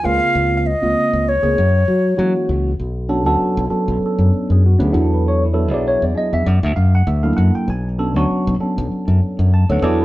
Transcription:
0.03 C#2 C#3 G#3 A#3 C4 F4 F5
0.35 C#2
0.57 F5
0.67 D#5
0.82 C#2 C#3 G#3 A#3 C4 F4
1.13 C#2
1.29 C#5
1.42 C#2 C#3 G#3 A#3 C4 G#4
1.58 F#2
1.88 F#3
2.17 E3 F#3 G#3 A#3 C#4 F#4
2.49 C#2
2.80 B1
3.09 F#3 B3 C#4 D4 A4
3.26 D2 F#3 B3 C#4 D4 A4
3.41 muted fingered electric bass stroke
3.57 B1
3.70 F#3 B3 C#4 D4 A4, muted fingered electric bass stroke
3.88 B1
4.02 A4, muted fingered electric bass stroke
4.19 F#2
4.33 muted fingered electric bass stroke
4.50 F#2 G#4
4.66 F#4
4.79 D2 F#3 B3 C#4 D4 B4
4.84 G#4
4.92 E2 F#3 B3 D4 E4 A4
5.14 B4
5.28 C#5
5.45 E4
5.53 F#3 B3 D4 E4 A4
5.71 B1 F#3 B3 D4 E4 G#4 D5
5.88 C#5
6.02 E2 D5
6.15 F#3 B3 D4 E4 G#4 D#5
6.33 E2 E5
6.46 F#2 D5
6.63 D2 E5
6.76 F#2 F5
6.95 F#5
7.07 D2 E5
7.23 F#3 A#3 D4 E4 A4 F5
7.37 F#2 F#5
7.55 G5, muted fingered electric bass stroke
7.68 B1 G#5
7.99 F#3 B3 C#4 D4 A4
8.16 D2 F#3 B3 C#4 D4 F#4
8.31 muted fingered electric bass stroke
8.47 B1
8.60 F#3 B3 C#4 D4 A4, muted fingered electric bass stroke
8.78 B1
8.92 muted fingered electric bass stroke
9.08 F#2
9.22 muted fingered electric bass stroke
9.39 F#2
9.54 A5
9.69 D2 F#3 B3 C#4 D4 A4 F#5
9.82 E2 F#3 B3 D4 E4 A4 D5
10.01 B4

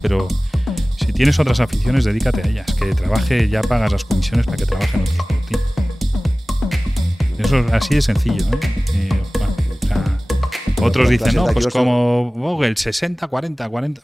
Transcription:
0.06 kick, tambourine
0.20 high tom, tambourine, percussion blips
0.30 F1, closed hi-hat, tambourine
0.43 tambourine
0.53 kick, tambourine
0.67 high tom, tambourine
0.77 F1, closed hi-hat, tambourine
0.91 tambourine
1.01 kick, high tom, tambourine
1.15 F1, tambourine
1.25 F2, closed hi-hat, tambourine
1.39 tambourine
1.49 kick, high tom, tambourine, percussion blips
1.62 tambourine
1.73 F1, closed hi-hat, tambourine
1.86 high tom, tambourine
1.97 kick, tambourine
2.10 tambourine
2.20 F1, closed hi-hat, tambourine
2.34 high tom, tambourine
2.44 kick, tambourine
2.58 tambourine
2.68 D#1, closed hi-hat, high tom, tambourine
2.81 tambourine, percussion blips
2.92 kick, tambourine
3.05 F1, tambourine
3.15 C2, closed hi-hat, high tom, tambourine
3.28 tambourine
3.39 kick, tambourine
3.53 tambourine
3.63 F1, cross-stick, closed hi-hat, high tom, tambourine
3.76 tambourine
3.86 kick, tambourine, percussion blips
4.00 tambourine
4.11 F1, closed hi-hat, high tom, tambourine
4.24 tambourine
4.34 kick, tambourine
4.48 mid tom, high tom, tambourine
4.58 F1, closed hi-hat, tambourine
4.72 cross-stick, tambourine
4.82 kick, clap, tambourine
4.95 F1, high tom, tambourine
5.06 F2, closed hi-hat, tambourine
5.19 tambourine, percussion blips
5.30 kick, high tom, tambourine
5.43 tambourine
5.54 F1, cross-stick, closed hi-hat, tambourine
5.67 tambourine
5.77 kick, high tom, tambourine
5.90 tambourine
6.01 F1, closed hi-hat, tambourine
6.15 high tom, tambourine
6.25 kick, tambourine
6.38 tambourine
6.49 F1, closed hi-hat, tambourine, percussion blips
6.62 high tom, tambourine
6.73 kick, clap, tambourine
6.86 F1, tambourine
6.96 F2, closed hi-hat, high tom, tambourine
7.10 tambourine
7.20 kick, tambourine
7.34 tambourine
7.44 F1, cross-stick, closed hi-hat, high tom, tambourine
7.57 tambourine
7.68 kick, tambourine
7.81 high tom, tambourine, percussion blips
7.91 F1, closed hi-hat, tambourine
8.05 tambourine
8.15 kick, tambourine
8.29 mid tom, high tom, tambourine
8.39 F1, closed hi-hat, tambourine
8.52 cross-stick, tambourine
8.62 kick, clap, high tom, tambourine
8.76 F1, tambourine
8.87 F2, closed hi-hat, tambourine
9.01 tambourine
9.10 kick, high tom, tambourine, percussion blips
9.24 tambourine
9.35 F1, cross-stick, closed hi-hat, tambourine
9.48 high tom, tambourine
9.58 kick, tambourine
9.72 tambourine
9.82 F1, closed hi-hat, tambourine
9.95 mid tom, high tom, tambourine
10.06 kick, tambourine
10.19 tambourine
10.29 C2, cross-stick, closed hi-hat, high tom, tambourine
10.43 tambourine, percussion blips
10.54 clap, tambourine
10.67 F1, tambourine
10.77 F2, closed hi-hat, high tom, tambourine
10.91 tambourine
11.01 kick, high tom, tambourine
11.14 tambourine
11.25 F1, closed hi-hat, high tom, tambourine
11.38 high tom, tambourine
11.49 kick, cross-stick, tambourine, percussion blips

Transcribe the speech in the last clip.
Pero si tienes otras aficiones, dedícate a ellas. Que trabaje, ya pagas las comisiones para que trabajen otros por ti. Mm. Eso es así de sencillo, ¿eh? eh Juan. O sea, otros dicen, no, pues como Vogel, 60, 40, 40.